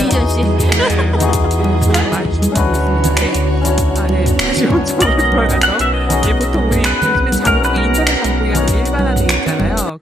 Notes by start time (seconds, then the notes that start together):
Already playing: B3 C#4 D#4 F#4 C#5 D#5
0.07 E2 E3 B3 D#4 E4 G#4, kick, closed hi-hat
0.12 F#4 G#4, cabasa
0.30 cabasa
0.43 high conga
0.59 mid tom, cabasa
0.72 finger snap, closed hi-hat, cabasa
0.90 E2, closed hi-hat, cabasa
1.17 B3 D#4 E4, closed hi-hat
1.21 F#4 G#4, low conga, cabasa
1.33 kick, closed hi-hat, cabasa
1.51 closed hi-hat, cabasa
1.64 high conga
1.82 mid tom, cabasa
1.94 finger snap, closed hi-hat, cabasa
2.12 high conga, low conga, cabasa
2.25 E2, kick
2.42 closed hi-hat, high conga, cabasa
2.52 D2 D3 C#4 D4 E4 F#4, kick, closed hi-hat
2.56 F#4 B4 C#5, cabasa
2.74 cabasa
2.87 high conga
3.04 closed hi-hat, low conga, cabasa
3.17 finger snap, closed hi-hat, cabasa
3.34 D2, closed hi-hat, cabasa
3.62 C#4 D4 E4, closed hi-hat, low conga
3.66 F#4 C#5, cabasa
3.78 kick, closed hi-hat, swell, cabasa
3.96 closed hi-hat, cabasa
4.09 high conga
4.26 closed hi-hat, mid tom, cabasa
4.39 D1, finger snap, closed hi-hat, cabasa
4.57 closed hi-hat, low conga, cabasa
4.68 C#4 D4 E4 F#4 C#5, kick, mid tom, high conga
4.88 closed hi-hat, cabasa
4.97 B1 B3 C#4 D#4, kick, closed hi-hat
5.01 B3 F#4 A#4 D#5 F#5, cabasa
5.19 cabasa
5.32 high conga
5.49 mid tom, cabasa
5.61 F#5, finger snap, closed hi-hat, cabasa
5.79 B1 E5, closed hi-hat, cabasa
5.94 D#5
6.07 B3 C#4 D#4, closed hi-hat, low conga
6.11 F#4 G#4, cabasa
6.23 kick, closed hi-hat, cabasa
6.41 closed hi-hat, cabasa
6.54 high conga
6.71 mid tom, cabasa
6.84 B4, finger snap, closed hi-hat, cabasa
7.02 high conga, low conga, cabasa
7.15 B1, kick
7.32 closed hi-hat, high conga, cabasa
7.42 B1 B3 C#4 D#4, kick, closed hi-hat, cabasa
7.47 F#4 A#4
7.64 B4, cabasa
7.76 A#4, high conga
7.95 cabasa
8.07 finger snap, closed hi-hat, cabasa
8.24 B1, closed hi-hat, cabasa
8.51 B3 C#4 D#4, closed hi-hat, low conga
8.56 F#4 C#5, cabasa
8.68 kick, closed hi-hat, cabasa
8.85 closed hi-hat, cabasa
8.99 high conga
9.16 mid tom, cabasa
9.29 finger snap, closed hi-hat, cabasa
9.46 low conga, cabasa
9.60 F#1, mid tom, high conga
9.77 closed hi-hat, cabasa